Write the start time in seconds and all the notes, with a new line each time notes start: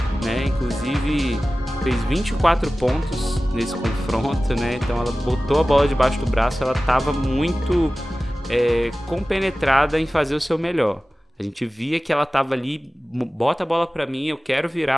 Already playing: G#3 C4 D#4 G#4, downlifter
0.12 C2, high bongo, high conga
0.22 F1 C#4 F4 G#4 C5, open hi-hat, shekere
0.36 A#1, high bongo, high conga, shekere
0.46 A#1 C#5, kick, closed hi-hat, shekere
0.61 shekere
0.70 A#1 D#5, cross-stick, open hi-hat, high bongo, high conga, shekere
0.85 closed hi-hat, shekere
0.95 kick, clap, closed hi-hat, high bongo, shekere
1.09 cross-stick, closed hi-hat, low conga, shekere
1.19 A#1 C#4 F4 G#4 C5, open hi-hat, shekere
1.33 closed hi-hat, high bongo, shekere
1.42 C#4 F4 G#4 C5 F5, kick, closed hi-hat, shekere
1.58 high bongo
1.67 F1 G5, open hi-hat, shekere
1.81 A#1, cross-stick, high conga, shekere
1.91 kick, clap, closed hi-hat, high bongo, shekere
2.06 D#1
2.16 open hi-hat, high bongo, high conga, shekere
2.30 F#3 A#3 C#4 F4, shekere
2.40 F#5, kick, closed hi-hat, shekere
2.54 high bongo, high conga, shekere
2.64 D#1, cross-stick, open hi-hat, high conga, shekere
2.78 closed hi-hat, high bongo, shekere
2.88 A#5, kick, clap, closed hi-hat, shekere
3.02 cross-stick, closed hi-hat, low conga, shekere
3.12 D#1 F#3 A#3 C#4 F#4, open hi-hat, high bongo, shekere
3.27 closed hi-hat, shekere
3.36 kick, closed hi-hat, high bongo, shekere
3.51 closed hi-hat
3.60 open hi-hat, shekere
3.75 cross-stick, high bongo, shekere
3.85 kick, clap, closed hi-hat, shekere
3.98 high bongo, high conga, shekere
4.09 A#1 G3 G#3 C4 D#4, open hi-hat, shekere
4.23 closed hi-hat, high conga, shekere
4.33 F1 C5 G5 C6, kick, closed hi-hat, shekere
4.47 high bongo, shekere
4.57 F1 G#5, cross-stick, open hi-hat, high conga, shekere
4.71 closed hi-hat, shekere
4.82 kick, clap, closed hi-hat, high bongo, shekere
4.96 cross-stick, closed hi-hat, low conga, shekere
5.06 F1 G#3 C4 D#4 G4, open hi-hat, high bongo, shekere
5.20 closed hi-hat, shekere
5.30 G#3 C4 D#4 G4 A#5, kick, closed hi-hat, shekere
5.45 high bongo
5.54 C2 G#5, open hi-hat, shekere
5.68 F1, cross-stick, high bongo, high conga, shekere
5.78 G5, kick, clap, closed hi-hat, shekere
5.93 F1
6.03 G#5, open hi-hat, high bongo, high conga, shekere
6.17 G#3 C4 D#4 G4, shekere
6.26 kick, closed hi-hat, high bongo, shekere
6.41 high conga, shekere
6.50 F1, cross-stick, open hi-hat, high conga, shekere
6.65 closed hi-hat, high bongo, shekere
6.75 kick, clap, closed hi-hat, shekere
6.90 cross-stick, closed hi-hat, high bongo, low conga, shekere
6.99 F1 G#3 C4 D#4 G#4, open hi-hat, shekere
7.13 closed hi-hat, shekere
7.24 kick, closed hi-hat, high bongo, shekere
7.47 C2, open hi-hat, high bongo, shekere
7.62 cross-stick, shekere
7.72 kick, clap, closed hi-hat, shekere
7.86 C2, high bongo, high conga
7.96 F1 C#4 F4 G#4 C5, open hi-hat, shekere
8.10 A#1, high bongo, high conga, shekere
8.20 A#1, kick, closed hi-hat, shekere
8.35 shekere
8.45 A#1, cross-stick, open hi-hat, high bongo, high conga, shekere
8.59 closed hi-hat, shekere
8.69 A#5, kick, clap, closed hi-hat, high bongo, shekere
8.83 cross-stick, closed hi-hat, low conga, shekere
8.93 A#1 C#4 F4 G#4 C5 G#5, open hi-hat, shekere
9.07 closed hi-hat, high bongo, shekere
9.17 C#4 F4 G#4 C5, kick, closed hi-hat, shekere
9.32 high bongo
9.41 F1, open hi-hat, shekere
9.56 A#1, cross-stick, high conga, shekere
9.65 F#5, kick, clap, closed hi-hat, high bongo, shekere
9.80 D#1
9.89 open hi-hat, high bongo, high conga, shekere
10.04 F#3 A#3 C#4 F4, shekere
10.14 F5, kick, closed hi-hat, shekere
10.28 high bongo, high conga, shekere
10.38 D#1, cross-stick, open hi-hat, high conga, shekere
10.53 clap, closed hi-hat, high bongo, shekere
10.62 kick, clap, closed hi-hat, shekere
10.76 cross-stick, closed hi-hat, low conga, shekere
10.86 D#1 F#3 A#3 C#4 F#4, open hi-hat, high bongo, shekere
11.00 closed hi-hat, shekere
11.11 kick, closed hi-hat, high bongo, shekere
11.25 closed hi-hat, shekere
11.35 open hi-hat, shekere
11.49 C#2 F#3 A#3 C#4 F4, cross-stick, closed hi-hat, high bongo, shekere
11.59 kick, clap, closed hi-hat, shekere
11.73 D#2, closed hi-hat, high bongo, high conga, shekere
11.83 F#3 A#3 C#4 F4, open hi-hat, shekere
11.97 C#2, closed hi-hat, high conga, shekere